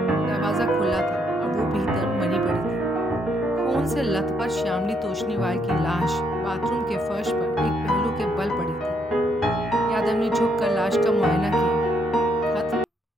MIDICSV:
0, 0, Header, 1, 2, 480
1, 0, Start_track
1, 0, Key_signature, -6, "minor"
1, 0, Tempo, 603015
1, 64, Time_signature, 3, 2, 24, 8
1, 2465, Tempo, 648649
1, 4385, Tempo, 625652
1, 5825, Tempo, 612245
1, 7745, Tempo, 600000
1, 10003, End_track
2, 0, Start_track
2, 0, Title_t, "Grand piano"
2, 0, Program_c, 0, 0
2, 0, Control_c, 0, 64, 127
2, 0, Note_on_c, 0, 42, 70
2, 0, Note_on_c, 0, 54, 59
2, 0, Note_on_c, 0, 58, 60
2, 0, Note_on_c, 0, 66, 60
2, 0, Note_on_c, 0, 70, 63
2, 0, Note_on_c, 0, 75, 58
2, 0, Note_on_c, 0, 78, 81
2, 66, Note_on_c, 0, 32, 76
2, 79, Control_c, 0, 64, 0
2, 80, Note_off_c, 0, 54, 0
2, 80, Note_off_c, 0, 75, 0
2, 80, Note_off_c, 0, 78, 0
2, 81, Note_off_c, 0, 58, 0
2, 81, Note_off_c, 0, 70, 0
2, 86, Note_off_c, 0, 42, 0
2, 87, Note_off_c, 0, 66, 0
2, 190, Note_on_c, 0, 59, 49
2, 216, Control_c, 0, 64, 127
2, 306, Note_on_c, 0, 63, 50
2, 375, Note_off_c, 0, 59, 0
2, 424, Note_on_c, 0, 65, 57
2, 493, Note_off_c, 0, 63, 0
2, 541, Note_on_c, 0, 71, 60
2, 611, Note_off_c, 0, 65, 0
2, 667, Note_on_c, 0, 75, 53
2, 729, Note_off_c, 0, 71, 0
2, 784, Note_on_c, 0, 77, 71
2, 853, Note_off_c, 0, 75, 0
2, 900, Note_on_c, 0, 75, 51
2, 971, Note_off_c, 0, 77, 0
2, 1014, Note_on_c, 0, 65, 53
2, 1088, Note_off_c, 0, 75, 0
2, 1140, Note_on_c, 0, 59, 51
2, 1204, Note_off_c, 0, 65, 0
2, 1257, Note_on_c, 0, 39, 55
2, 1326, Note_off_c, 0, 59, 0
2, 1380, Note_on_c, 0, 59, 53
2, 1445, Note_off_c, 0, 39, 0
2, 1459, Note_off_c, 0, 32, 0
2, 1494, Note_on_c, 0, 33, 66
2, 1495, Note_off_c, 0, 59, 0
2, 1502, Control_c, 0, 64, 0
2, 1607, Note_on_c, 0, 60, 48
2, 1629, Control_c, 0, 64, 127
2, 1732, Note_on_c, 0, 63, 46
2, 1803, Note_off_c, 0, 60, 0
2, 1853, Note_on_c, 0, 65, 62
2, 1926, Note_off_c, 0, 63, 0
2, 1962, Note_off_c, 0, 33, 0
2, 1974, Note_off_c, 0, 65, 0
2, 1975, Note_on_c, 0, 34, 62
2, 1989, Control_c, 0, 64, 0
2, 2101, Note_on_c, 0, 58, 47
2, 2114, Control_c, 0, 64, 127
2, 2226, Note_on_c, 0, 63, 45
2, 2294, Note_off_c, 0, 58, 0
2, 2350, Note_on_c, 0, 66, 55
2, 2420, Note_off_c, 0, 63, 0
2, 2452, Note_off_c, 0, 34, 0
2, 2470, Note_off_c, 0, 66, 0
2, 2470, Note_on_c, 0, 34, 56
2, 2481, Control_c, 0, 64, 0
2, 2587, Note_on_c, 0, 58, 47
2, 2601, Control_c, 0, 64, 127
2, 2704, Note_on_c, 0, 62, 43
2, 2776, Note_off_c, 0, 58, 0
2, 2817, Note_on_c, 0, 65, 54
2, 2896, Note_off_c, 0, 62, 0
2, 2932, Note_off_c, 0, 34, 0
2, 2940, Note_on_c, 0, 39, 51
2, 2942, Note_off_c, 0, 65, 0
2, 2957, Control_c, 0, 64, 0
2, 3060, Note_on_c, 0, 58, 40
2, 3086, Control_c, 0, 64, 127
2, 3177, Note_on_c, 0, 63, 41
2, 3257, Note_off_c, 0, 58, 0
2, 3300, Note_on_c, 0, 66, 41
2, 3375, Note_off_c, 0, 63, 0
2, 3421, Note_on_c, 0, 70, 48
2, 3496, Note_off_c, 0, 66, 0
2, 3544, Note_on_c, 0, 75, 45
2, 3617, Note_off_c, 0, 70, 0
2, 3663, Note_on_c, 0, 78, 53
2, 3738, Note_off_c, 0, 75, 0
2, 3787, Note_on_c, 0, 75, 40
2, 3857, Note_off_c, 0, 78, 0
2, 3906, Note_on_c, 0, 66, 44
2, 3979, Note_off_c, 0, 75, 0
2, 4020, Note_on_c, 0, 58, 38
2, 4099, Note_off_c, 0, 66, 0
2, 4146, Note_on_c, 0, 46, 42
2, 4216, Note_off_c, 0, 58, 0
2, 4272, Note_on_c, 0, 58, 39
2, 4338, Note_off_c, 0, 46, 0
2, 4353, Note_off_c, 0, 39, 0
2, 4383, Note_on_c, 0, 39, 66
2, 4385, Note_on_c, 0, 78, 57
2, 4387, Note_off_c, 0, 58, 0
2, 4398, Control_c, 0, 64, 0
2, 4516, Control_c, 0, 64, 127
2, 4629, Note_on_c, 0, 58, 46
2, 4631, Note_on_c, 0, 82, 64
2, 4769, Note_off_c, 0, 78, 0
2, 4818, Note_off_c, 0, 58, 0
2, 4866, Note_on_c, 0, 66, 54
2, 5008, Note_off_c, 0, 82, 0
2, 5102, Note_on_c, 0, 58, 46
2, 5102, Note_on_c, 0, 82, 55
2, 5246, Note_off_c, 0, 66, 0
2, 5294, Note_off_c, 0, 58, 0
2, 5339, Note_on_c, 0, 75, 57
2, 5488, Note_off_c, 0, 82, 0
2, 5584, Note_on_c, 0, 66, 57
2, 5588, Note_on_c, 0, 58, 48
2, 5728, Note_off_c, 0, 75, 0
2, 5779, Note_off_c, 0, 58, 0
2, 5793, Note_off_c, 0, 39, 0
2, 5825, Note_off_c, 0, 66, 0
2, 5827, Note_on_c, 0, 39, 63
2, 5827, Note_on_c, 0, 80, 60
2, 5839, Control_c, 0, 64, 0
2, 5956, Control_c, 0, 64, 127
2, 6070, Note_on_c, 0, 59, 50
2, 6071, Note_on_c, 0, 83, 72
2, 6212, Note_off_c, 0, 80, 0
2, 6261, Note_off_c, 0, 59, 0
2, 6316, Note_on_c, 0, 68, 54
2, 6452, Note_off_c, 0, 83, 0
2, 6553, Note_on_c, 0, 83, 56
2, 6554, Note_on_c, 0, 59, 49
2, 6695, Note_off_c, 0, 68, 0
2, 6742, Note_off_c, 0, 59, 0
2, 6795, Note_on_c, 0, 75, 59
2, 6935, Note_off_c, 0, 83, 0
2, 7033, Note_on_c, 0, 59, 58
2, 7034, Note_on_c, 0, 68, 61
2, 7178, Note_off_c, 0, 75, 0
2, 7224, Note_off_c, 0, 59, 0
2, 7240, Note_off_c, 0, 39, 0
2, 7273, Note_off_c, 0, 68, 0
2, 7277, Note_on_c, 0, 34, 71
2, 7279, Note_on_c, 0, 80, 71
2, 7283, Control_c, 0, 64, 0
2, 7434, Control_c, 0, 64, 127
2, 7510, Note_on_c, 0, 82, 77
2, 7515, Note_on_c, 0, 58, 50
2, 7656, Note_off_c, 0, 80, 0
2, 7702, Note_off_c, 0, 58, 0
2, 7747, Note_on_c, 0, 68, 62
2, 7890, Note_off_c, 0, 82, 0
2, 7986, Note_on_c, 0, 58, 62
2, 7986, Note_on_c, 0, 82, 63
2, 8130, Note_off_c, 0, 68, 0
2, 8178, Note_off_c, 0, 58, 0
2, 8229, Note_on_c, 0, 74, 62
2, 8371, Note_off_c, 0, 82, 0
2, 8467, Note_on_c, 0, 68, 64
2, 8470, Note_on_c, 0, 58, 63
2, 8614, Note_off_c, 0, 74, 0
2, 8662, Note_off_c, 0, 58, 0
2, 8680, Note_off_c, 0, 34, 0
2, 8709, Note_off_c, 0, 68, 0
2, 8714, Note_on_c, 0, 39, 73
2, 8714, Note_on_c, 0, 78, 75
2, 8723, Control_c, 0, 64, 0
2, 8838, Control_c, 0, 64, 127
2, 8950, Note_on_c, 0, 82, 78
2, 8953, Note_on_c, 0, 58, 62
2, 9096, Note_off_c, 0, 78, 0
2, 9143, Note_off_c, 0, 58, 0
2, 9193, Note_on_c, 0, 66, 66
2, 9333, Note_off_c, 0, 82, 0
2, 9436, Note_on_c, 0, 58, 63
2, 9439, Note_on_c, 0, 82, 71
2, 9574, Note_off_c, 0, 66, 0
2, 9624, Note_off_c, 0, 58, 0
2, 9669, Note_on_c, 0, 75, 63
2, 9816, Note_off_c, 0, 82, 0
2, 9908, Note_on_c, 0, 58, 63
2, 9911, Note_on_c, 0, 66, 75
2, 10003, Note_off_c, 0, 39, 0
2, 10003, Note_off_c, 0, 58, 0
2, 10003, Note_off_c, 0, 66, 0
2, 10003, Note_off_c, 0, 75, 0
2, 10003, End_track
0, 0, End_of_file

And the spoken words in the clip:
दरवाज़ा खुला था और वो भीतर मरी पड़ी थी। खून से लथपथ श्यामली तोशनीवाल की लाश बाथरूम के फर्श पर एक पहलू के बल पड़ी थी। यादव ने झुक कर लाश का मुआयना किया। खत्म?